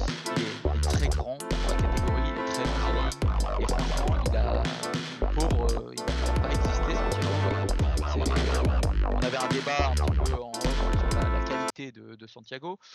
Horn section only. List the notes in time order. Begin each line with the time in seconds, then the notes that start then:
0.26 A3 C4 E4 F4 A4
1.40 A3 C4 E4 F4 A4
2.36 A3 C4 E4 F4 A4
2.83 A3 C4 E4 F4 A4
4.82 A3 B3 D4 F4 A4
5.97 A3 B3 D4 F4 A4
6.93 A3 B3 D4 F4 A4
7.40 A3 B3 D4 F4 A4
9.40 A3 C4 E4 F4 A4
10.54 A3 C4 E4 F4 A4
11.50 A3 C4 E4 F4 A4